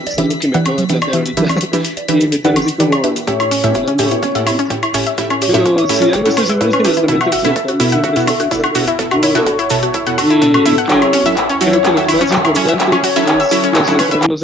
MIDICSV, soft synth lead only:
0, 0, Header, 1, 2, 480
1, 0, Start_track
1, 0, Tempo, 476190
1, 1382, Time_signature, 4, 2, 24, 8
1, 14378, End_track
2, 0, Start_track
2, 0, Title_t, "Soft synth lead"
2, 0, Program_c, 0, 80
2, 3300, Note_on_c, 0, 73, 107
2, 3929, Note_off_c, 0, 73, 0
2, 4020, Note_on_c, 0, 73, 98
2, 4649, Note_off_c, 0, 73, 0
2, 5462, Note_on_c, 0, 73, 95
2, 6421, Note_on_c, 0, 71, 95
2, 6436, Note_off_c, 0, 73, 0
2, 7050, Note_off_c, 0, 71, 0
2, 7141, Note_on_c, 0, 76, 101
2, 7769, Note_off_c, 0, 76, 0
2, 7861, Note_on_c, 0, 76, 99
2, 8489, Note_off_c, 0, 76, 0
2, 9301, Note_on_c, 0, 73, 96
2, 10169, Note_off_c, 0, 73, 0
2, 10261, Note_on_c, 0, 69, 96
2, 10889, Note_off_c, 0, 69, 0
2, 10981, Note_on_c, 0, 73, 106
2, 11609, Note_off_c, 0, 73, 0
2, 11701, Note_on_c, 0, 73, 101
2, 12330, Note_off_c, 0, 73, 0
2, 13142, Note_on_c, 0, 73, 103
2, 14010, Note_off_c, 0, 73, 0
2, 14101, Note_on_c, 0, 71, 98
2, 14378, Note_off_c, 0, 71, 0
2, 14378, End_track
0, 0, End_of_file